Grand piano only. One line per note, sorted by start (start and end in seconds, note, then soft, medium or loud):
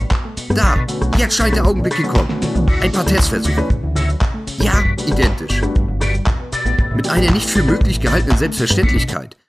0.88 0.99 D3 medium
0.88 0.99 A3 medium
0.88 0.99 B3 medium
0.88 0.99 C#4 medium
0.88 0.99 F#4 loud
1.00 1.14 D3 medium
1.00 1.15 A3 medium
1.00 1.15 B3 medium
1.00 1.15 C#4 medium
1.00 1.15 F#4 medium
1.52 1.74 D3 medium
1.52 1.74 A3 medium
1.52 1.74 B3 medium
1.52 1.74 C#4 medium
1.52 1.75 F#4 loud
2.03 2.17 D3 medium
2.03 2.17 A3 medium
2.03 2.17 B3 medium
2.03 2.17 C#4 medium
2.03 2.18 F#4 loud
2.29 2.40 D3 medium
2.29 2.40 A3 medium
2.29 2.40 B3 medium
2.29 2.40 C#4 medium
2.29 2.40 F#4 loud
2.41 2.90 E3 medium
2.41 2.90 A3 medium
2.41 2.90 C#4 medium
2.41 2.90 D4 medium
2.41 2.90 F#4 medium
2.92 3.03 E3 medium
2.92 3.03 A3 medium
2.92 3.03 C#4 medium
2.92 3.03 D4 medium
2.92 3.03 F#4 medium
3.05 3.54 E3 medium
3.05 3.54 A3 medium
3.05 3.54 D4 medium
3.05 3.55 F#4 medium
3.57 3.71 E3 loud
3.57 3.71 A3 medium
3.57 3.71 C#4 medium
3.57 3.71 D4 medium
3.57 3.71 B4 loud
4.98 5.09 G3 medium
4.98 5.09 A3 medium
4.98 5.09 B3 medium
4.98 5.09 D4 medium
4.98 5.09 F#4 loud
5.11 5.25 G3 medium
5.11 5.25 A3 medium
5.11 5.25 B3 medium
5.11 5.25 D4 medium
5.11 5.25 F#4 medium
5.62 5.84 G3 medium
5.62 5.85 A3 medium
5.62 5.85 B3 medium
5.62 5.85 D4 medium
5.62 5.85 F#4 loud
7.03 7.13 E3 medium
7.03 7.13 A3 medium
7.03 7.14 B3 medium
7.03 7.14 D4 medium
7.03 7.14 G4 medium
7.16 7.65 E3 medium
7.16 7.65 A3 medium
7.16 7.65 B3 medium
7.16 7.65 D4 medium
7.16 7.65 G4 medium
7.67 7.81 E3 loud
7.67 7.81 A3 medium
7.67 7.82 B3 medium
7.67 7.82 D4 medium
7.67 7.82 B4 loud
9.08 9.14 D3 medium
9.08 9.14 A3 medium
9.08 9.14 B3 medium
9.08 9.14 C#4 medium
9.08 9.14 F#4 loud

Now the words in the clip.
Da, jetzt scheint der Augenblick gekommen. Ein paar Testversuche. Ja, identisch. Mit einer nicht für möglich gehaltenen Selbstverständlichkeit,